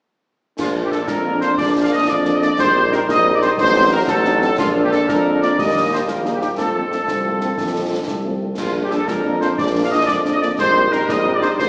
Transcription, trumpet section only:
0.60 0.71 F4 medium
0.85 0.92 G4 medium
0.91 1.07 A4 medium
1.07 1.39 A#4 medium
1.41 1.57 C5 medium
1.57 1.68 D5 medium
1.82 1.86 F5 medium
1.92 2.07 D#5 medium
2.07 2.33 D5 medium
2.34 2.38 D#5 medium
2.42 2.58 D5 medium
2.59 2.90 C5 medium
2.93 3.00 A#4 medium
3.10 3.32 D#5 medium
3.35 3.42 D5 medium
3.42 3.50 C5 medium
3.59 3.90 C5 loud
3.92 3.99 A#4 medium
4.08 4.39 A4 medium
4.41 4.57 A4 medium
4.58 4.69 F4 medium
4.84 4.91 G4 medium
4.91 5.07 A4 medium
5.08 5.39 A#4 medium
5.42 5.57 D5 medium
5.58 5.92 D#5 medium
5.92 6.00 C5 medium
6.09 6.20 A#4 medium
6.34 6.40 G4 medium
6.41 6.49 G4 medium
6.57 8.37 A4 medium
8.59 8.70 F4 medium
8.84 8.92 G4 medium
8.91 9.08 A4 medium
9.08 9.41 A#4 medium
9.40 9.48 C5 medium
9.58 9.69 D5 medium
9.83 9.87 F5 medium
9.91 10.07 D#5 medium
10.06 10.18 D5 medium
10.33 10.41 D#5 medium
10.40 10.48 D5 medium
10.59 10.90 C5 medium
10.92 11.09 A#4 medium
11.09 11.33 D#5 medium
11.35 11.42 D5 medium
11.42 11.49 C5 medium
11.58 11.68 C5 loud

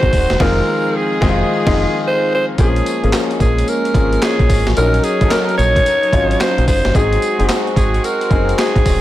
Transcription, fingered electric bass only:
0.03 0.11 G#1 loud
0.13 0.27 D#1 medium
0.30 0.38 E1 medium
0.40 0.60 F1 loud
1.22 1.42 F1 loud
1.67 1.84 F1 loud
2.59 2.80 A#1 loud
3.04 3.11 G#1 medium
3.40 3.61 A#1 loud
3.95 4.16 G#1 medium
4.40 4.47 A#1 medium
4.50 4.63 G#1 medium
4.68 4.75 A1 loud
4.77 4.98 A#1 loud
5.21 5.29 G#1 medium
5.59 5.80 A#1 loud
6.13 6.34 G#1 loud
6.58 6.65 A#1 medium
6.68 6.81 F#1 loud
6.85 6.93 G1 medium
6.95 7.16 G#1 loud
7.40 7.47 F#1 medium
7.76 7.98 G#1 loud
8.31 8.52 F#1 medium
8.76 8.83 G#1 loud
8.86 8.99 D#1 medium

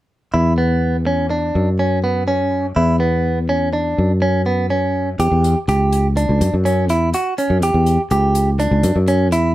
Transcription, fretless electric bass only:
0.34 1.53 E2 medium
1.55 2.74 F#2 medium
2.76 3.96 E2 medium
3.98 5.17 F#2 medium
5.19 5.31 E2 medium
5.31 5.54 E2 medium
5.68 6.25 C#2 medium
6.29 6.40 C#2 medium
6.41 6.52 F#2 medium
6.54 6.89 F#2 medium
6.89 7.12 E2 medium
7.50 7.62 F#2 medium
7.62 7.74 E2 medium
7.74 7.97 E2 medium
8.11 8.68 C#2 medium
8.71 8.83 C#2 medium
8.84 8.95 F#2 medium
8.96 9.32 F#2 medium
9.32 9.54 E2 medium

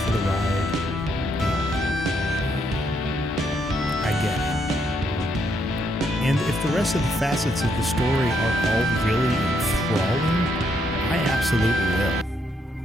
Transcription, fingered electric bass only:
0.08 0.28 E1 medium
0.43 0.62 E1 medium
0.75 0.95 E1 medium
1.07 1.27 E1 medium
1.41 1.61 E1 loud
1.73 1.93 E1 medium
2.08 2.27 E1 loud
2.39 2.59 C#2 medium
2.72 2.92 D2 medium
3.05 3.25 D2 medium
3.38 3.58 D2 medium
3.71 3.91 D2 medium
4.04 4.24 D2 loud
4.37 4.57 D2 medium
4.70 4.90 D2 medium
5.03 5.23 G#1 medium
5.35 5.55 A1 medium
5.69 5.89 A1 medium
6.02 6.22 A1 medium
6.34 6.54 A1 medium
6.68 6.87 A1 loud
7.00 7.20 A1 medium
7.33 7.53 A1 medium
7.65 7.85 A1 medium
7.98 8.18 E1 medium
8.32 8.52 E1 medium
8.64 8.84 E1 medium
8.96 9.16 E1 medium
9.31 9.50 E1 loud
9.62 9.82 E1 medium
9.96 10.16 E1 medium
10.28 10.48 E1 medium
10.61 10.81 E1 medium
10.95 11.14 E1 medium
11.28 11.47 E1 medium
11.60 11.79 E1 medium
11.92 12.12 E1 loud

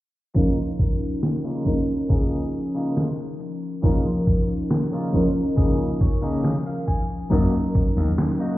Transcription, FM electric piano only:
0.34 1.60 F3 medium
0.34 1.61 C#4 medium
0.34 1.61 D#4 medium
0.34 1.62 A#4 loud
1.65 3.78 F3 medium
1.65 3.78 C#4 medium
1.65 3.79 D#4 medium
1.65 3.79 A#4 medium
3.82 5.08 F3 medium
3.82 5.09 C#4 medium
3.82 5.09 D#4 medium
3.82 5.10 A#4 medium
5.13 7.26 F3 medium
5.13 7.26 C#4 medium
5.13 7.27 D#4 medium
5.13 7.27 A#4 loud
7.30 8.56 F#3 medium
7.30 8.57 C#4 medium
7.30 8.57 D#4 medium
7.30 8.57 A#4 loud

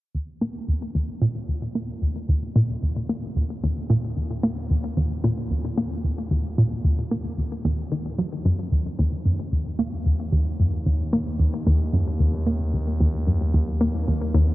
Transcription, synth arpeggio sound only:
0.15 0.30 D#2 medium
0.41 0.57 A#3 medium
0.68 0.92 D#2 medium
0.95 1.18 D#2 medium
1.22 1.45 A#2 medium
1.48 1.64 D#2 medium
1.75 1.91 A#3 medium
2.02 2.26 D#2 medium
2.29 2.52 D#2 medium
2.56 2.79 A#2 medium
2.83 2.98 D#2 medium
3.09 3.25 A#3 medium
3.36 3.60 D#2 medium
3.64 3.87 D#2 medium
3.90 4.13 A#2 medium
4.16 4.32 D#2 medium
4.43 4.59 A#3 medium
4.70 4.94 D#2 medium
4.97 5.20 D#2 medium
5.24 5.47 A#2 medium
5.51 5.66 D#2 medium
5.78 5.93 A#3 medium
6.04 6.28 D#2 medium
6.31 6.54 D#2 medium
6.58 6.81 A#2 medium
6.84 7.00 D#2 medium
7.11 7.27 A#3 medium
7.38 7.61 D#2 medium
7.65 7.88 D#2 medium
7.92 8.07 D#3 medium
8.19 8.34 F#3 medium
8.45 8.61 F#2 medium
8.72 8.95 D#2 medium
8.99 9.22 D#2 loud
9.26 9.41 F#2 medium
9.52 9.68 D#2 medium
9.79 9.95 A#3 medium
10.06 10.29 D#2 medium
10.32 10.56 D#2 medium
10.60 10.75 F#2 medium
10.87 11.02 D#2 medium
11.13 11.29 A#3 medium
11.40 11.63 D#2 medium
11.67 11.90 D#2 medium
11.93 12.09 F#2 medium
12.20 12.36 D#2 medium
12.47 12.62 A#3 medium
12.74 12.97 D#2 medium
13.00 13.24 D#2 medium
13.27 13.43 F#2 medium
13.54 13.70 D#2 medium
13.81 13.96 A#3 medium
14.08 14.31 D#2 medium
14.34 14.54 D#2 medium

